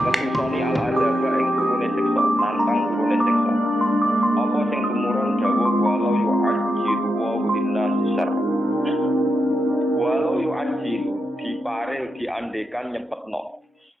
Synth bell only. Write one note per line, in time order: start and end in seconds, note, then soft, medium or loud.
0.00 0.32 D6 medium
0.35 0.54 C6 medium
0.96 1.54 D6 loud
1.58 2.15 D#6 medium
2.18 2.37 D6 medium
2.39 2.58 C6 medium
2.59 3.17 A#5 medium
3.20 3.78 D6 medium
3.81 4.01 C6 medium
4.02 4.21 D6 medium
4.23 4.80 C6 loud
4.84 5.41 D#6 medium
5.45 5.64 D6 medium
5.65 5.85 C6 medium
5.86 6.43 A#5 medium
6.47 6.85 D6 medium
6.88 7.07 C6 medium
7.49 8.68 C6 medium